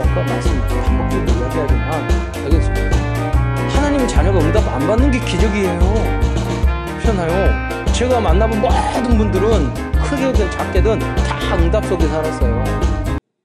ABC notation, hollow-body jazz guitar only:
X:1
M:4/4
L:1/8
Q:"Swing" 1/4=145
K:Eb
V:1 name="Hollow-body jazz guitar"
z [=B,^D^F=B] z [B,DFB] z [CEAc] z [CEAc] | z [B,DFB] z [B,DFB] z [B,DGB] z [B,DGB] | z [=B,^D^F=B] z [B,DFB] z [CEAc] z [CEAc] | z [B,DFB] z [B,DFB] z [B,DGB] z [B,DFB] |
z [G,EFB] z [G,EFB] z [B,FBc] z [B,FBc] | z [CEGc] z [CEGc] z [CEAc] z [CEAc] | z [G,EFB] z [G,EFB] z [CFBc] z [CFBc] | z [CEGc] z [CEGc] z [CEAc] z [CEAc] |]